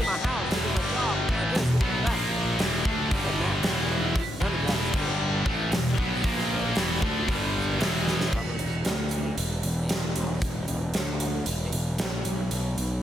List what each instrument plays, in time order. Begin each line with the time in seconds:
0.13 snare
0.24 picked electric bass E1, distorted electric guitar E2 B2 E3, kick
0.51 snare, open hi-hat
0.77 picked electric bass G1, distorted electric guitar G2 D3 G3, kick, crash
1.28 picked electric bass A1, distorted electric guitar A2 E3 A3, kick
1.54 picked electric bass E1, distorted electric guitar E2 B2, snare, open hi-hat
1.80 picked electric bass B1, distorted electric guitar B2 F#3 B3, kick
2.07 picked electric bass A#1, distorted electric guitar A#2 F3 A#3, kick, open hi-hat
2.58 picked electric bass E1, distorted electric guitar E2 B2 E3, snare, open hi-hat
2.85 picked electric bass D2, distorted electric guitar D3 A3 D4, kick
3.11 picked electric bass G1, distorted electric guitar G2 D3 G3, kick, open hi-hat
3.63 picked electric bass E1, distorted electric guitar E2 B2 E3, snare, open hi-hat
4.16 kick, open hi-hat
4.41 picked electric bass E1, distorted electric guitar E2 B2 E3, kick
4.68 snare, open hi-hat
4.93 picked electric bass G1, distorted electric guitar G2 D3 G3, kick, crash
5.45 picked electric bass A1, distorted electric guitar A2 E3 A3, kick
5.72 picked electric bass E1, distorted electric guitar E2 B2, snare, open hi-hat
5.98 picked electric bass B1, distorted electric guitar B2 F#3 B3, kick
6.23 picked electric bass A#1, distorted electric guitar A#2 F3 A#3, kick, open hi-hat
6.39 snare
6.75 picked electric bass E1, distorted electric guitar E2 B2 E3, snare, open hi-hat
7.02 picked electric bass D2, distorted electric guitar D3 A3 D4, kick
7.27 picked electric bass G1, distorted electric guitar G2 D3 G3, kick, open hi-hat
7.79 picked electric bass E1, distorted electric guitar E2 B2 E3, snare, open hi-hat
8.07 snare
8.21 snare
8.33 picked electric bass E1, kick, crash
8.59 picked electric bass E1, closed hi-hat
8.85 picked electric bass D2, snare, closed hi-hat
9.11 closed hi-hat
9.37 picked electric bass E1, closed hi-hat
9.63 picked electric bass E1, closed hi-hat
9.89 picked electric bass E1, snare, closed hi-hat
10.16 picked electric bass E1, closed hi-hat
10.42 picked electric bass E1, kick, closed hi-hat
10.68 picked electric bass E1, closed hi-hat
10.94 picked electric bass D2, snare, closed hi-hat
11.20 closed hi-hat
11.46 picked electric bass E1, closed hi-hat
11.72 picked electric bass E1, closed hi-hat
11.98 picked electric bass A#1, snare, closed hi-hat
12.25 picked electric bass B1, closed hi-hat
12.51 picked electric bass B1, closed hi-hat
12.77 picked electric bass B1, closed hi-hat